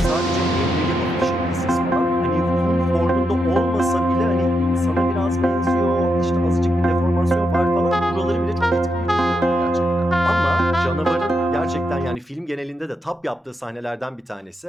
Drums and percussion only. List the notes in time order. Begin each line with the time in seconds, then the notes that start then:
0.05 shaker
1.83 shaker
2.16 shaker
2.30 shaker
2.39 shaker
2.63 shaker
2.77 shaker
2.86 shaker
3.10 shaker
3.24 shaker
3.33 shaker
3.57 shaker
3.71 shaker
3.80 shaker
4.03 shaker
4.18 shaker
4.27 shaker
4.50 shaker
4.65 shaker
4.74 shaker
4.97 shaker
5.11 shaker
5.21 shaker
5.44 shaker
5.58 shaker
5.67 shaker
5.91 shaker
6.05 shaker
6.14 shaker
6.38 shaker
6.52 shaker
6.61 shaker
6.85 shaker
6.99 shaker
7.08 shaker
7.32 shaker
7.46 shaker
7.55 shaker
7.78 shaker
8.25 shaker
8.40 shaker
8.49 shaker
8.72 shaker
8.86 shaker
8.96 shaker
9.42 shaker
9.66 shaker
9.80 shaker
9.89 shaker
10.13 shaker
10.27 shaker
10.60 shaker
10.74 shaker
11.07 shaker
11.21 shaker
11.30 shaker
11.53 shaker
11.68 shaker
11.77 shaker
12.00 shaker